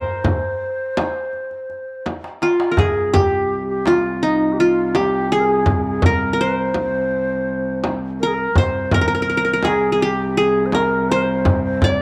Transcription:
Already playing: qanun A#4 C5, ney C5
0.24 darbuka dum, frame drum
0.97 darbuka tek, frame drum
1.33 darbuka ka
1.51 darbuka ka
1.70 darbuka ka
2.06 darbuka tek, frame drum
2.24 darbuka ka
2.42 ney F4, qanun F4, darbuka tek
2.60 darbuka ka
2.71 qanun A#4
2.77 cello C2, qanun G#4, ney G#4, darbuka dum, frame drum
3.14 qanun G4, ney G4, darbuka dum, frame drum
3.68 ney G4
3.86 ney F4, qanun F4, darbuka tek, frame drum
4.23 qanun D#4, ney D#4, darbuka ka
4.41 darbuka ka
4.53 ney G4
4.59 ney F4, qanun F4
4.95 qanun G4, ney G4, darbuka tek, frame drum
5.32 qanun G#4, ney G#4
5.40 ney A#4
5.46 ney G#4, darbuka ka
5.66 frame drum, darbuka dum
5.86 ney G#4
6.02 ney A#4, qanun A#4, frame drum, darbuka dum
6.33 qanun A#4
6.40 ney C5, qanun C5
6.74 frame drum
7.11 darbuka ka
7.30 darbuka ka
7.84 darbuka tek, frame drum
8.20 ney A#4, qanun A#4
8.27 ney G#4
8.34 ney A#4, darbuka ka
8.55 cello C2, ney C5, qanun C5, frame drum, darbuka dum
8.91 ney A#4, qanun A#4, frame drum, darbuka dum
9.01 qanun A#4
9.08 qanun A#4
9.15 qanun A#4
9.22 qanun A#4
9.30 qanun A#4
9.37 qanun A#4
9.45 qanun A#4
9.53 qanun A#4
9.63 qanun G#4, ney G#4, darbuka tek, frame drum
9.92 qanun G#4, ney G#4
10.00 ney G4, qanun G4, darbuka ka
10.19 darbuka ka
10.37 qanun G#4, ney G#4
10.66 ney C5
10.72 ney A#4, qanun A#4, darbuka tek, frame drum
11.10 ney C5, qanun C5
11.15 ney A#4
11.23 ney C5
11.28 darbuka ka
11.45 frame drum, darbuka dum
11.64 ney C5
11.82 ney D5, qanun D5, frame drum, darbuka dum

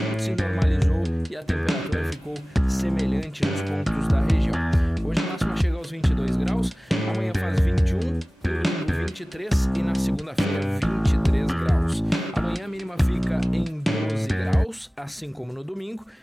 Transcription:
Already playing: slap bass A2
0.19 closed hi-hat
0.38 slap bass F#2, closed hi-hat
0.62 kick, closed hi-hat
0.82 kick, closed hi-hat
1.05 slap bass E2, closed hi-hat
1.25 closed hi-hat
1.49 slap bass E2, closed hi-hat
1.69 snare, closed hi-hat
1.92 slap bass E2, closed hi-hat
2.12 closed hi-hat
2.36 closed hi-hat
2.56 slap bass C2, kick, closed hi-hat
2.79 closed hi-hat
2.99 closed hi-hat
3.23 muted slap bass stroke, closed hi-hat
3.42 slap bass G2, snare, closed hi-hat
3.67 closed hi-hat
3.86 slap bass A1, closed hi-hat
4.10 kick, closed hi-hat
4.30 kick, closed hi-hat
4.53 slap bass E2, closed hi-hat
4.73 kick, closed hi-hat
4.97 slap bass A1, closed hi-hat
5.17 snare, closed hi-hat
5.41 slap bass A1, closed hi-hat
5.60 kick, closed hi-hat
5.84 closed hi-hat
6.04 slap bass B1, kick, closed hi-hat
6.28 closed hi-hat
6.48 closed hi-hat
6.71 closed hi-hat
6.91 slap bass A2, snare, closed hi-hat
7.15 closed hi-hat
7.34 slap bass F#2, closed hi-hat
7.58 kick, closed hi-hat
7.78 kick, closed hi-hat
8.01 slap bass E2, closed hi-hat
8.21 closed hi-hat
8.44 slap bass E2, closed hi-hat
8.65 snare, closed hi-hat
8.88 slap bass E2, closed hi-hat
9.08 closed hi-hat
9.32 closed hi-hat
9.51 slap bass C2, kick, closed hi-hat
9.75 closed hi-hat
9.95 closed hi-hat
10.19 muted slap bass stroke, closed hi-hat
10.38 slap bass G2, snare, closed hi-hat
10.62 closed hi-hat
10.82 slap bass A1, closed hi-hat
11.06 kick, closed hi-hat
11.25 kick, closed hi-hat
11.49 slap bass E2, closed hi-hat
11.69 kick, closed hi-hat
11.92 slap bass A1, closed hi-hat
12.12 snare, closed hi-hat
12.36 slap bass A1, closed hi-hat
12.56 closed hi-hat
12.80 closed hi-hat
12.99 slap bass B1, kick, closed hi-hat
13.23 closed hi-hat
13.43 closed hi-hat
13.66 closed hi-hat
13.86 slap bass A2, snare, closed hi-hat
14.10 closed hi-hat
14.30 slap bass F#2, closed hi-hat
14.53 kick, closed hi-hat

